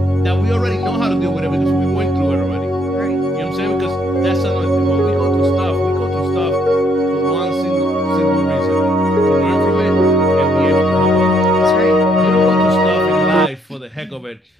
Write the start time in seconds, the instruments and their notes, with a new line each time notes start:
Already playing: double bass section F#1, analog synth pad C#4 F#4 A#4, synth texture C#5, synth bell G#5
0.83 synth bell F#5
1.66 synth bell C#5
4.16 synth bell C5
4.99 synth bell G#4
6.66 synth bell A#4
7.50 double bass section F#1, analog synth pad F#3
7.65 analog synth pad D#4
7.91 analog synth pad A#4
8.04 analog synth pad A#5
8.30 analog synth pad D#5
9.17 synth bell G#4
10.00 synth bell F#4
13.34 synth bell F4